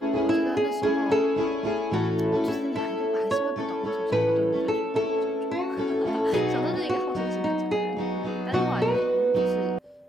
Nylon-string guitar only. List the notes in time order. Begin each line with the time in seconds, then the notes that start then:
0.29 E4
0.57 G#4
0.83 G#4
1.11 A4
1.93 F#4
2.48 E4
2.75 E4
3.31 C#5
4.12 B4
4.68 A4
4.96 A4
5.51 F#4
6.12 E4
6.34 G#4
6.89 F#4
7.44 D#4
7.71 G#4
8.54 F#4
8.82 B4